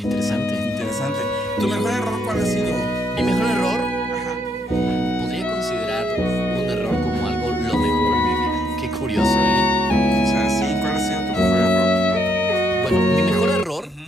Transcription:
X:1
M:3/4
L:1/8
Q:1/4=80
K:G#m
V:1 name="Violin"
d2 c2 B2 | d2 g3 z | f2 e2 d2 | f2 b3 z |
a2 g2 f2 | e2 d2 c2 |]
V:2 name="Cello"
z2 B2 G F | G B4- B | D2 F G F G | F2 G F D2 |
F2 E2 D2 | C2 A F A G |]
V:3 name="Grand piano"
[G,,B,DB]4 [G,,B,DB]2 | [B,,,B,DB]2 [B,,,B,DB]4 | [B,,,B,DB]4 [B,,,B,DB]2 | [D,,B,DB]2 [D,,B,DB]4 |
[C,,B,Ec]2 [C,,B,Ec]4 | [F,,A,Fc]4 [F,,A,Fc]2 |]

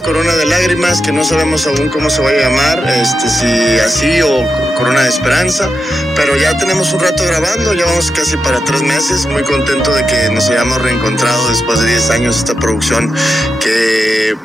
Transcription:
X:1
M:7/8
L:1/16
Q:1/4=108
K:Cphr
V:1 name="Violin"
c4 c2 A4 c4 | e4 f2 g4 e4 | e12 c2 | d4 f2 e4 c4 |
B8- B2 d/2 e/2 d3 | e4 e2 c4 B4 | d4 z6 d4 |]
V:2 name="Marimba"
E4 D2 E2 D4 E2 | E4 C4 E4 F2 | E4 D2 E2 C4 E2 | E4 D4 E4 F2 |
E4 D2 E2 D4 E2 | E4 C4 E4 F2 | E4 D2 E2 D4 E2 |]
V:3 name="Grand piano"
z12 z2 | z12 z2 | z12 z2 | z12 z2 |
z12 z2 | [C,B,Ec]12- [C,B,Ec]2 | [E,B,Gd]12- [E,B,Gd]2 |]
V:4 name="Fretless electric bass" clef=bass
A,,,2 z A,,,2 z A,,2 z E,,2 z B,,, z | C,,2 z C,,2 z C,2 z B,,,2 z C,, z | C,,2 z C,,2 z C,2 z B,,,2 z C,, z | E,,2 z E,,2 z E,2 z D,,2 z E,, z |
E,,2 z E,,2 z E,2 z D,,2 z D,, z | C,,3 G,,2 z C,,3 C,3 B,,, z | E,,3 B,,,2 z E,,3 E,3 C,, z |]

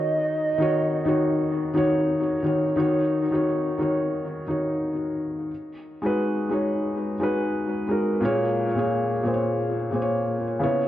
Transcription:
X:1
M:4/4
L:1/16
Q:"Swing 16ths" 1/4=88
K:Ebm
V:1 name="Soft synth lead"
e12 z4 | z16 | z16 | z16 |]
V:2 name="Felt piano"
[E,EGd]3 [E,EGd]3 [E,EGd]4 [E,EGd]4 [E,EGd]2 | [E,EGd]3 [E,EGd]3 [E,EGd]4 [E,EGd]6 | z3 [A,EGc]3 [A,EGd]4 [A,EGc]4 [A,EGB]2 | [B,,B,Ad]3 [B,,B,Ad]3 [B,,B,A=cd]4 [B,,B,Acd]4 [D,_C_Fd]2 |]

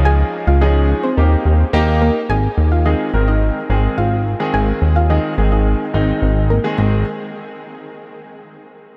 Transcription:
X:1
M:4/4
L:1/16
Q:1/4=107
K:Ab
V:1 name="Synth pluck"
[Aa]2 z [Ff] [Ee] z2 [Cc]3 z4 [B,B] z | [Aa]2 z [Ff] [Ee] z2 [Ee]3 z2 [Ff]3 z | [Aa]2 z [Ff] [Ee] z2 [Ee]3 z4 [B,B] z | A,2 z12 z2 |]
V:2 name="Grand piano"
[F,A,DEA]3 z [F,A,DEA]3 z [B,EG]3 z [B,EG]3 z | z4 [E,A,CA]2 [E,A,CB]3 z [E,A,CA]4 z [E,A,CA]- | [E,A,CA]3 z [E,A,CA]2 [E,A,CA]3 z [E,A,CE]4 z [E,A,CA] | [E,A,CA]2 z12 z2 |]
V:3 name="Analog synth bass" clef=bass
D,,3 D,,4- D,, E,,2 E,,2 E,,4 | A,,,2 E,,4 A,,,4 A,,,2 A,,,4 | A,,,2 E,,4 A,,,4 A,,,2 A,,,4 | A,,,2 z12 z2 |]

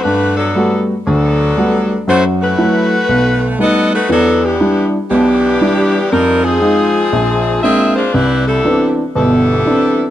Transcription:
X:1
M:4/4
L:1/8
Q:"Swing" 1/4=119
K:G
V:1 name="Saxophone section"
[A,DFB] [F,B,DA]2 z [F,B,DA]4 | [A,EFc] [A,EFB]4- [A,EFB] [B,FA^d] [A,^DFB] | [F,B,DA] [E,B,DG]2 z [E,B,DG]4 | [G,C_E_B] [=F,CE_A]4- [F,CEA] [C=FA=e] [_A,DFc] |
[G,DEB] [G,DEA]2 z [G,DEA]4 |]
V:2 name="Grand piano"
G,,2 [G,A,B,F] z D,,2 [G,A,B,F] z | [F,,F,]2 [F,A,E] z B,,,2 [G,A,B,^D] z | [E,,E,]2 [G,DE] z [B,,,B,,]2 [G,DE] z | =F,,2 [_A,_E=F] z _B,,,2 [A,_B,CD] z |
C,,2 [E,B,CD] z [G,,,B,,]2 [E,B,CD] z |]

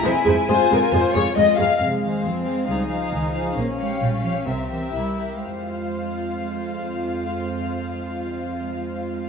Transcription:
X:1
M:4/4
L:1/8
Q:1/4=129
K:Fm
V:1 name="Violin section"
c c c B c d e f | z f2 f f f2 f | z f2 f =e e2 e | f8- |
f8 |]
V:2 name="Violin section"
a6- a z | z [Ac]2 [Ac] [Ac] [Ac]2 [Ac] | z [Gd]2 [Gd] [GB] [GB]2 [GB] | c8- |
c8 |]
V:3 name="Viola section"
[A,A] [A,A] [A,A] [A,A] [A,A] [A,A] [A,A] [A,A] | A,2 C2 E4 | D4 C2 =E z | F8- |
F8 |]
V:4 name="Cello section" clef=bass
=E2 F4- F z | C, E, F, A, G, F, E, F, | B, A, G, F, C, =E, G,2 | A,8- |
A,8 |]
V:5 name="Double bass section" clef=bass
F,, F,, F,, F,, F,, F,, F,, F,, | F,,2 F,,2 D,,2 D,,2 | B,,,2 B,,,2 C,,2 C,,2 | F,,8- |
F,,8 |]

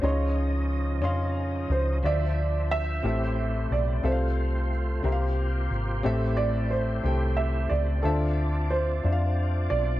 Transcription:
X:1
M:6/8
L:1/8
Q:3/8=60
K:Aphr
V:1 name="Grand piano"
_d4- d c | d2 e3 d | c4- c z | z d c2 e d |
A2 c3 d |]
V:2 name="Upright piano"
[_D_EF_ec']2 z [DFfc']2 z | [DFce]2 z [CGAe]2 z | [CFAef]2 z [CGBef]2 z | [CGAe]2 z [CGAg]2 z |
[DFce]2 z [DFcef]2 z |]
V:3 name="Upright piano" clef=bass
_D,3 z3 | D,3 A,,3 | C,3 C,3 | A,,3 z3 |
D,3 z3 |]
V:4 name="Tonewheel organ"
[F,_D_E_e]6 | [F,Dce]3 [A,EGBc]3 | [A,CF=Bc]3 [_B,FGc]3 | [A,EGc]6 |
[CDFd]6 |]
V:5 name="Fingered electric bass" clef=bass
_D,,3 F,,2 D,, | D,,3 A,,,2 =B,,, | C,,3 C,,2 _A,,, | A,,,3 C,,2 _D,, |
D,,3 F,,2 =B,,, |]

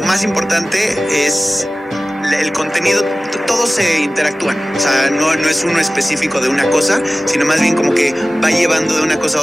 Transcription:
X:1
M:6/8
L:1/8
Q:3/8=64
K:Gmix
V:1 name="Twelve-string acoustic guitar"
[G,DGB]2 [G,DGB] [G,DGB]2 [DGB] | [G,DGB]2 [G,DGB] [G,DGB]2 [DGB] | [G,DGB]2 [G,DGB] [G,DGB]2 [DGB] | [G,DGB]2 [G,DGB] [G,DGB]2 [DGB] |
[F,A,CFA] [CFA] [A,CFA] [F,A,CFA] [A,CFA] [CFA] |]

